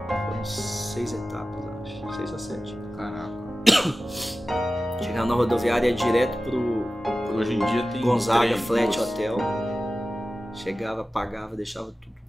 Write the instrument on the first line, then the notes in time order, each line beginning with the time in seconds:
grand piano
Already playing: F2 G#3 C4 C#4 C5 C#5 D#5 F5 F#5 G#5 A#5 C6 C#6 D#6
0.09 G#1 C5 F5 G#5 C6
0.58 G#3
1.06 D#4
1.54 C#4
2.03 D#4 G#5 C6
2.09 D#6 G6
2.50 G#3
2.99 D#4
3.48 C4
4.00 D#2
4.48 F2 A#4 D#5 F#5 A#5
5.01 G#3
5.49 D#4 G#4 C#5 F5 G#5
6.00 C#4 C5 F5 G#5 C6
6.55 D#4
7.05 G#3 G#4 C#5 F5 G#5
7.61 A#2 C5 F5 G#5 C6
8.20 G#3
8.78 D#4 F4 A#4 D#5 F#5 A#5
9.36 G#2 G#3 C4 D#4 G4 A#4 G5 A#5
9.40 D#5